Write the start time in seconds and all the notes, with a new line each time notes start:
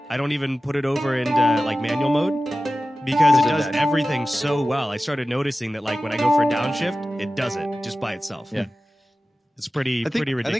0.96 D#4
1.26 D4
1.57 C4
1.89 D4
2.46 C4
2.51 A#3
2.65 C4
3.12 D4
3.43 D#4
3.73 D4
4.04 C4
4.33 A#3
4.41 A3
4.48 A#3
5.88 D#4
6.12 D#4
6.18 D4
6.51 A#3
6.56 C4
6.63 A#3
6.80 G3
7.41 G3